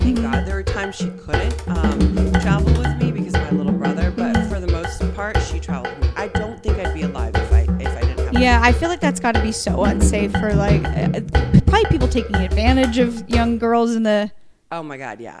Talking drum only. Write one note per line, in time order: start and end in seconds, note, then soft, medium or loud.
0.00 0.45 F#3 medium
1.83 2.01 G#3 loud
2.00 2.16 F#3 loud
2.16 2.32 F#3 loud
2.33 2.45 F#3 loud
2.45 2.51 F#3 medium
2.50 2.66 D#3 loud
2.66 2.87 D#3 loud
2.85 3.04 C#3 medium
3.02 3.20 D#3 medium
3.18 3.50 F#3 loud
3.51 3.69 F#3 loud
3.68 3.87 G#3 loud
3.85 5.19 F#3 loud
9.81 9.87 B3 medium
9.86 10.01 G#3 loud
10.02 10.06 F#3 loud
10.12 10.21 G#3 medium
10.20 10.55 F#3 loud
10.54 10.69 D#3 loud
10.70 10.96 D#3 loud
10.96 11.04 D#3 medium
11.03 11.39 C#3 loud
11.38 13.02 B2 medium